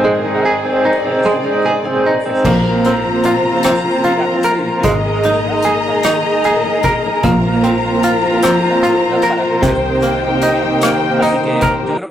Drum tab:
CC |------|x-----|------|------|
HH |------|-xxxxx|xxxxxx|xxxxxx|
SD |------|---r--|---r--|---r--|
BD |------|o-----|o----o|o-----|

CC |------|
HH |xxxxxx|
SD |---r--|
BD |o----o|